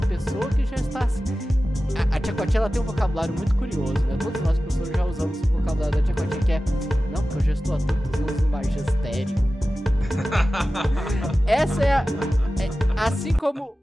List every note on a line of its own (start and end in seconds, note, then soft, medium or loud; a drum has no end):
0.00 5.89 G3 medium
0.00 0.10 G3 medium
0.00 1.95 C5 medium
0.00 kick loud
0.00 cross-stick medium
0.00 high conga medium
0.00 cabasa soft
0.16 0.23 F1 medium
0.16 low conga medium
0.27 0.35 G2 medium
0.27 0.35 C4 medium
0.27 cross-stick medium
0.27 high conga medium
0.27 cabasa medium
0.42 cross-stick medium
0.42 high conga loud
0.42 cabasa soft
0.52 0.65 G3 medium
0.52 kick loud
0.52 cabasa soft
0.76 0.84 F1 loud
0.76 0.89 D4 medium
0.76 high conga loud
0.76 cabasa medium
0.91 0.96 D4 medium
0.91 cabasa soft
1.01 kick loud
1.01 cross-stick medium
1.01 cabasa soft
1.15 1.21 G3 loud
1.15 low conga medium
1.25 1.34 G2 medium
1.25 cabasa medium
1.40 1.45 C4 medium
1.40 cabasa soft
1.50 1.63 C4 medium
1.50 kick loud
1.50 cabasa soft
1.64 1.94 G1 medium
1.74 1.88 G3 medium
1.74 low conga medium
1.74 cabasa medium
1.89 1.99 G4 medium
1.89 cabasa medium
1.99 2.17 G1 loud
1.99 2.13 G3 medium
1.99 5.89 F4 medium
1.99 5.89 A#4 medium
1.99 kick loud
1.99 cross-stick medium
1.99 mid tom medium
1.99 cabasa soft
2.13 low conga medium
2.24 2.32 G2 medium
2.24 2.37 D4 medium
2.24 cross-stick medium
2.24 high conga loud
2.24 cabasa medium
2.38 2.44 D4 medium
2.38 cross-stick medium
2.38 high conga loud
2.38 cabasa soft
2.48 kick loud
2.48 cabasa soft
2.63 2.68 G3 loud
2.73 2.81 F1 loud
2.73 high conga loud
2.73 cabasa medium
2.87 2.96 D3 medium
2.87 cabasa soft
2.97 3.05 G3 medium
2.97 kick loud
2.97 cross-stick medium
2.97 mid tom medium
2.97 cabasa soft
3.22 3.30 A#1 medium
3.22 3.30 C4 medium
3.22 low conga medium
3.22 cabasa medium
3.37 high conga loud
3.37 low conga medium
3.37 cabasa soft
3.47 3.61 G3 medium
3.47 kick loud
3.47 cabasa soft
3.71 4.03 G1 medium
3.71 3.84 D4 medium
3.71 cabasa medium
3.86 3.91 D4 medium
3.86 cabasa medium
3.96 kick loud
3.96 cross-stick medium
3.96 mid tom medium
3.96 high conga medium
3.96 cabasa soft
4.10 4.17 F1 medium
4.10 4.16 G3 medium
4.10 low conga medium
4.20 4.29 G2 medium
4.20 cross-stick medium
4.20 high conga medium
4.20 cabasa medium
4.35 4.44 D3 medium
4.35 cross-stick medium
4.35 high conga medium
4.35 cabasa soft
4.45 4.53 G3 medium
4.45 kick loud
4.45 cabasa soft
4.69 4.78 F1 loud
4.69 4.77 C4 medium
4.69 high conga loud
4.69 cabasa medium
4.85 cabasa soft
4.94 5.08 G3 medium
4.94 kick loud
4.94 cross-stick medium
4.94 cabasa soft
5.09 low conga medium
5.19 5.27 G2 medium
5.19 5.32 D4 medium
5.19 cabasa medium
5.33 5.39 D4 medium
5.33 cabasa soft
5.44 kick loud
5.44 cabasa soft
5.58 5.87 G1 medium
5.58 5.63 G3 medium
5.69 low conga medium
5.69 cabasa medium
5.82 5.92 D3 medium
5.82 cabasa soft
5.92 6.11 G1 loud
5.92 6.00 G3 medium
5.92 13.39 G3 medium
5.92 7.87 C5 medium
5.92 kick loud
5.92 cross-stick medium
5.92 mid tom medium
5.92 cabasa soft
6.07 low conga loud
6.17 6.25 G2 medium
6.17 6.25 C4 medium
6.17 cross-stick medium
6.17 high conga medium
6.17 cabasa medium
6.32 cross-stick medium
6.32 high conga medium
6.32 cabasa soft
6.42 6.55 G3 medium
6.42 kick loud
6.42 cabasa soft
6.66 6.75 F1 medium
6.66 6.79 D4 medium
6.66 high conga loud
6.66 cabasa medium
6.80 6.86 D4 medium
6.80 cabasa soft
6.91 kick loud
6.91 cross-stick medium
6.91 mid tom medium
6.91 cabasa soft
7.05 7.11 G3 loud
7.15 7.24 A#1 medium
7.15 low conga loud
7.15 cabasa medium
7.29 7.39 D3 medium
7.29 high conga loud
7.29 low conga medium
7.29 cabasa soft
7.39 7.48 G3 medium
7.39 kick loud
7.39 cabasa soft
7.64 7.96 G1 medium
7.64 7.72 C4 medium
7.64 cabasa medium
7.79 cabasa soft
7.89 8.03 G3 medium
7.89 9.84 D5 medium
7.89 kick loud
7.89 cross-stick medium
7.89 mid tom medium
7.89 high conga medium
7.89 cabasa soft
8.04 8.11 F1 medium
8.04 low conga loud
8.14 8.22 G2 medium
8.14 8.27 D4 medium
8.14 kick medium
8.14 cross-stick medium
8.14 high conga medium
8.14 cabasa medium
8.28 8.34 D4 medium
8.28 cross-stick medium
8.28 high conga loud
8.28 cabasa soft
8.38 kick loud
8.38 cabasa soft
8.53 8.58 G3 loud
8.63 8.71 F1 loud
8.63 high conga loud
8.63 cabasa medium
8.77 8.87 D3 medium
8.77 cabasa soft
8.88 kick loud
8.88 cross-stick medium
8.88 cabasa soft
9.03 low conga medium
9.12 9.21 G2 medium
9.12 9.25 G3 medium
9.12 high conga medium
9.12 cabasa medium
9.26 9.36 G3 loud
9.26 cabasa soft
9.37 9.45 C4 medium
9.37 kick loud
9.37 mid tom medium
9.37 cabasa soft
9.61 9.70 F1 loud
9.61 9.74 G3 medium
9.61 low conga medium
9.61 cabasa medium
9.76 9.85 D4 medium
9.76 cabasa soft
9.86 10.04 G1 loud
9.86 9.94 G3 medium
9.86 13.39 F4 medium
9.86 13.39 A#4 medium
9.86 kick loud
9.86 cross-stick medium
9.86 mid tom medium
9.86 cabasa soft
10.01 low conga loud
10.11 10.19 G2 medium
10.11 10.19 C4 medium
10.11 cross-stick medium
10.11 high conga medium
10.11 cabasa medium
10.25 cross-stick medium
10.25 high conga medium
10.25 cabasa medium
10.35 10.49 G3 medium
10.35 kick loud
10.35 cabasa soft
10.60 10.68 F1 loud
10.60 10.73 D4 medium
10.60 high conga medium
10.60 cabasa medium
10.74 10.80 D4 medium
10.74 cabasa soft
10.84 kick loud
10.84 cross-stick medium
10.84 mid tom medium
10.84 cabasa soft
10.99 11.04 G3 loud
11.09 11.17 A#1 medium
11.09 low conga loud
11.09 cabasa medium
11.24 11.33 D3 medium
11.24 high conga medium
11.24 low conga medium
11.24 cabasa soft
11.34 11.41 G3 medium
11.34 kick loud
11.34 cabasa soft
11.58 11.90 G1 medium
11.58 11.66 C4 medium
11.58 cabasa medium
11.73 cabasa medium
11.82 11.96 G3 medium
11.82 kick loud
11.82 cross-stick medium
11.82 mid tom medium
11.82 high conga medium
11.82 cabasa soft
11.97 12.04 F1 medium
11.97 low conga loud
12.07 12.16 G2 medium
12.07 12.20 D4 medium
12.07 cross-stick medium
12.07 high conga loud
12.07 cabasa medium
12.21 12.27 D4 medium
12.21 cross-stick loud
12.21 high conga loud
12.21 cabasa medium
12.32 kick loud
12.32 cabasa soft
12.46 12.52 G3 loud
12.56 12.65 F1 medium
12.56 high conga loud
12.56 cabasa medium
12.71 12.80 D3 medium
12.71 cabasa medium
12.81 12.89 G3 medium
12.81 kick loud
12.81 cross-stick loud
12.81 cabasa soft
12.96 low conga medium
13.05 13.14 G2 medium
13.05 13.13 C4 medium
13.05 cabasa medium
13.21 cabasa medium
13.30 13.39 G3 medium
13.30 kick loud
13.30 cabasa soft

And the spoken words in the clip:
pessoa que já está assim. A, a tia Cotinha ela tem um vocabulário muito curioso, né? Todos nós, professores, já usamos o vocabulário da tia Cotinha, que é. Não, porque eu já estou há tantos anos no magistério. Essa é, a, é, Assim como